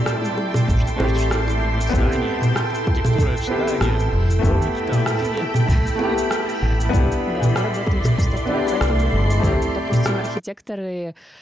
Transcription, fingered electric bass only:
0, 0, Header, 1, 2, 480
1, 0, Start_track
1, 0, Tempo, 625000
1, 1485, Time_signature, 4, 2, 24, 8
1, 7988, End_track
2, 0, Start_track
2, 0, Title_t, "Fingered electric bass"
2, 0, Program_c, 0, 33
2, 526, Note_on_c, 0, 33, 76
2, 634, Note_off_c, 0, 33, 0
2, 765, Note_on_c, 0, 33, 80
2, 1454, Note_off_c, 0, 33, 0
2, 1485, Note_on_c, 0, 33, 98
2, 1594, Note_off_c, 0, 33, 0
2, 2925, Note_on_c, 0, 33, 77
2, 3126, Note_off_c, 0, 33, 0
2, 3165, Note_on_c, 0, 29, 82
2, 3366, Note_off_c, 0, 29, 0
2, 3406, Note_on_c, 0, 29, 99
2, 3514, Note_off_c, 0, 29, 0
2, 4366, Note_on_c, 0, 36, 83
2, 4474, Note_off_c, 0, 36, 0
2, 5087, Note_on_c, 0, 33, 96
2, 5287, Note_off_c, 0, 33, 0
2, 5327, Note_on_c, 0, 36, 97
2, 5435, Note_off_c, 0, 36, 0
2, 6766, Note_on_c, 0, 36, 73
2, 6966, Note_off_c, 0, 36, 0
2, 7006, Note_on_c, 0, 31, 82
2, 7207, Note_off_c, 0, 31, 0
2, 7245, Note_on_c, 0, 38, 105
2, 7354, Note_off_c, 0, 38, 0
2, 7988, End_track
0, 0, End_of_file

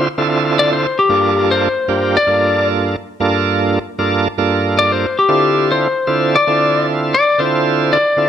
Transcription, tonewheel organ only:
0, 0, Header, 1, 2, 480
1, 0, Start_track
1, 0, Key_signature, -1, "minor"
1, 0, Tempo, 524017
1, 1009, Time_signature, 4, 2, 24, 8
1, 7585, End_track
2, 0, Start_track
2, 0, Title_t, "Tonewheel organ"
2, 0, Program_c, 0, 16
2, 163, Note_on_c, 0, 60, 69
2, 164, Note_on_c, 0, 50, 81
2, 165, Note_on_c, 0, 64, 75
2, 167, Note_on_c, 0, 65, 70
2, 168, Note_on_c, 0, 69, 86
2, 793, Note_off_c, 0, 50, 0
2, 793, Note_off_c, 0, 60, 0
2, 794, Note_off_c, 0, 64, 0
2, 795, Note_off_c, 0, 65, 0
2, 795, Note_off_c, 0, 69, 0
2, 999, Note_on_c, 0, 43, 67
2, 1003, Note_on_c, 0, 58, 64
2, 1004, Note_on_c, 0, 65, 60
2, 1005, Note_on_c, 0, 62, 62
2, 1009, Note_on_c, 0, 69, 74
2, 1542, Note_off_c, 0, 43, 0
2, 1544, Note_off_c, 0, 58, 0
2, 1544, Note_off_c, 0, 65, 0
2, 1545, Note_off_c, 0, 62, 0
2, 1547, Note_off_c, 0, 69, 0
2, 1723, Note_on_c, 0, 43, 66
2, 1727, Note_on_c, 0, 65, 63
2, 1728, Note_on_c, 0, 58, 61
2, 1729, Note_on_c, 0, 62, 65
2, 1734, Note_on_c, 0, 67, 71
2, 1995, Note_off_c, 0, 43, 0
2, 1997, Note_off_c, 0, 65, 0
2, 1998, Note_off_c, 0, 58, 0
2, 1998, Note_off_c, 0, 62, 0
2, 2001, Note_off_c, 0, 67, 0
2, 2077, Note_on_c, 0, 43, 68
2, 2078, Note_on_c, 0, 58, 66
2, 2081, Note_on_c, 0, 62, 64
2, 2081, Note_on_c, 0, 65, 62
2, 2085, Note_on_c, 0, 69, 72
2, 2710, Note_off_c, 0, 43, 0
2, 2710, Note_off_c, 0, 58, 0
2, 2712, Note_off_c, 0, 62, 0
2, 2712, Note_off_c, 0, 65, 0
2, 2714, Note_off_c, 0, 69, 0
2, 2930, Note_on_c, 0, 43, 77
2, 2935, Note_on_c, 0, 58, 71
2, 2936, Note_on_c, 0, 65, 76
2, 2939, Note_on_c, 0, 62, 73
2, 2942, Note_on_c, 0, 69, 93
2, 3468, Note_off_c, 0, 43, 0
2, 3470, Note_off_c, 0, 58, 0
2, 3470, Note_off_c, 0, 65, 0
2, 3472, Note_off_c, 0, 62, 0
2, 3474, Note_off_c, 0, 69, 0
2, 3650, Note_on_c, 0, 43, 82
2, 3653, Note_on_c, 0, 62, 73
2, 3654, Note_on_c, 0, 58, 74
2, 3654, Note_on_c, 0, 65, 76
2, 3660, Note_on_c, 0, 69, 93
2, 3918, Note_off_c, 0, 43, 0
2, 3920, Note_off_c, 0, 58, 0
2, 3920, Note_off_c, 0, 62, 0
2, 3920, Note_off_c, 0, 65, 0
2, 3923, Note_off_c, 0, 69, 0
2, 4009, Note_on_c, 0, 43, 80
2, 4012, Note_on_c, 0, 58, 74
2, 4015, Note_on_c, 0, 62, 76
2, 4017, Note_on_c, 0, 65, 77
2, 4018, Note_on_c, 0, 69, 88
2, 4635, Note_off_c, 0, 43, 0
2, 4637, Note_off_c, 0, 58, 0
2, 4639, Note_off_c, 0, 62, 0
2, 4640, Note_off_c, 0, 65, 0
2, 4640, Note_off_c, 0, 69, 0
2, 4842, Note_on_c, 0, 50, 69
2, 4842, Note_on_c, 0, 60, 65
2, 4843, Note_on_c, 0, 64, 66
2, 4845, Note_on_c, 0, 65, 66
2, 4852, Note_on_c, 0, 69, 78
2, 5383, Note_off_c, 0, 60, 0
2, 5384, Note_off_c, 0, 50, 0
2, 5384, Note_off_c, 0, 64, 0
2, 5385, Note_off_c, 0, 65, 0
2, 5388, Note_off_c, 0, 69, 0
2, 5561, Note_on_c, 0, 60, 64
2, 5561, Note_on_c, 0, 64, 61
2, 5563, Note_on_c, 0, 50, 70
2, 5564, Note_on_c, 0, 65, 64
2, 5564, Note_on_c, 0, 69, 81
2, 5834, Note_off_c, 0, 60, 0
2, 5834, Note_off_c, 0, 64, 0
2, 5835, Note_off_c, 0, 50, 0
2, 5835, Note_off_c, 0, 65, 0
2, 5835, Note_off_c, 0, 69, 0
2, 5926, Note_on_c, 0, 50, 68
2, 5928, Note_on_c, 0, 60, 68
2, 5930, Note_on_c, 0, 64, 62
2, 5933, Note_on_c, 0, 65, 65
2, 5936, Note_on_c, 0, 69, 77
2, 6555, Note_off_c, 0, 50, 0
2, 6556, Note_off_c, 0, 60, 0
2, 6557, Note_off_c, 0, 64, 0
2, 6558, Note_off_c, 0, 65, 0
2, 6559, Note_off_c, 0, 69, 0
2, 6762, Note_on_c, 0, 50, 70
2, 6762, Note_on_c, 0, 60, 65
2, 6769, Note_on_c, 0, 64, 66
2, 6770, Note_on_c, 0, 65, 66
2, 6773, Note_on_c, 0, 69, 75
2, 7304, Note_off_c, 0, 50, 0
2, 7304, Note_off_c, 0, 60, 0
2, 7308, Note_off_c, 0, 64, 0
2, 7308, Note_off_c, 0, 65, 0
2, 7309, Note_off_c, 0, 69, 0
2, 7481, Note_on_c, 0, 50, 69
2, 7483, Note_on_c, 0, 60, 63
2, 7489, Note_on_c, 0, 64, 62
2, 7491, Note_on_c, 0, 65, 62
2, 7491, Note_on_c, 0, 69, 76
2, 7585, Note_off_c, 0, 50, 0
2, 7585, Note_off_c, 0, 60, 0
2, 7585, Note_off_c, 0, 64, 0
2, 7585, Note_off_c, 0, 65, 0
2, 7585, Note_off_c, 0, 69, 0
2, 7585, End_track
0, 0, End_of_file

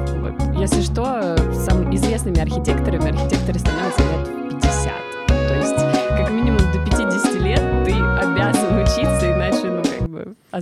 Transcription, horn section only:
0, 0, Header, 1, 2, 480
1, 0, Start_track
1, 0, Tempo, 651466
1, 53, Time_signature, 4, 2, 24, 8
1, 7413, End_track
2, 0, Start_track
2, 0, Title_t, "Horn section"
2, 0, Program_c, 0, 61
2, 2693, Note_on_c, 0, 65, 95
2, 2693, Note_on_c, 0, 71, 102
2, 2694, Note_on_c, 0, 56, 88
2, 2898, Note_off_c, 0, 71, 0
2, 2899, Note_off_c, 0, 56, 0
2, 2899, Note_off_c, 0, 65, 0
2, 2931, Note_on_c, 0, 71, 100
2, 2932, Note_on_c, 0, 65, 95
2, 2934, Note_on_c, 0, 56, 94
2, 3055, Note_off_c, 0, 71, 0
2, 3056, Note_off_c, 0, 65, 0
2, 3057, Note_off_c, 0, 56, 0
2, 3406, Note_on_c, 0, 56, 92
2, 3406, Note_on_c, 0, 65, 96
2, 3408, Note_on_c, 0, 71, 93
2, 3531, Note_off_c, 0, 65, 0
2, 3532, Note_off_c, 0, 56, 0
2, 3533, Note_off_c, 0, 71, 0
2, 3891, Note_on_c, 0, 66, 90
2, 3891, Note_on_c, 0, 71, 91
2, 3893, Note_on_c, 0, 56, 84
2, 5303, Note_off_c, 0, 66, 0
2, 5303, Note_off_c, 0, 71, 0
2, 5304, Note_off_c, 0, 56, 0
2, 5570, Note_on_c, 0, 66, 80
2, 5571, Note_on_c, 0, 58, 79
2, 5571, Note_on_c, 0, 73, 87
2, 7413, Note_off_c, 0, 58, 0
2, 7413, Note_off_c, 0, 66, 0
2, 7413, Note_off_c, 0, 73, 0
2, 7413, End_track
0, 0, End_of_file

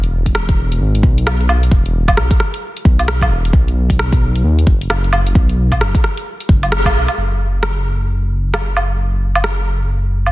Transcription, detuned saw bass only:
0, 0, Header, 1, 2, 480
1, 0, Start_track
1, 0, Tempo, 454545
1, 1815, Time_signature, 4, 2, 24, 8
1, 10893, End_track
2, 0, Start_track
2, 0, Title_t, "Detuned saw bass"
2, 0, Program_c, 0, 39
2, 0, Note_on_c, 0, 28, 93
2, 841, Note_off_c, 0, 28, 0
2, 854, Note_on_c, 0, 32, 100
2, 1080, Note_off_c, 0, 32, 0
2, 1091, Note_on_c, 0, 35, 87
2, 1801, Note_off_c, 0, 35, 0
2, 1813, Note_on_c, 0, 28, 98
2, 2293, Note_on_c, 0, 35, 103
2, 2309, Note_off_c, 0, 28, 0
2, 2428, Note_off_c, 0, 35, 0
2, 3013, Note_on_c, 0, 35, 83
2, 3482, Note_off_c, 0, 35, 0
2, 3491, Note_on_c, 0, 28, 97
2, 3718, Note_off_c, 0, 28, 0
2, 3732, Note_on_c, 0, 35, 93
2, 4682, Note_off_c, 0, 35, 0
2, 4689, Note_on_c, 0, 39, 101
2, 4917, Note_off_c, 0, 39, 0
2, 4931, Note_on_c, 0, 30, 88
2, 5641, Note_off_c, 0, 30, 0
2, 5653, Note_on_c, 0, 35, 92
2, 6133, Note_on_c, 0, 30, 107
2, 6149, Note_off_c, 0, 35, 0
2, 6268, Note_off_c, 0, 30, 0
2, 6855, Note_on_c, 0, 30, 82
2, 7089, Note_off_c, 0, 30, 0
2, 7096, Note_on_c, 0, 30, 101
2, 7332, Note_on_c, 0, 35, 92
2, 7348, Note_off_c, 0, 30, 0
2, 7468, Note_off_c, 0, 35, 0
2, 7575, Note_on_c, 0, 30, 81
2, 10893, Note_off_c, 0, 30, 0
2, 10893, End_track
0, 0, End_of_file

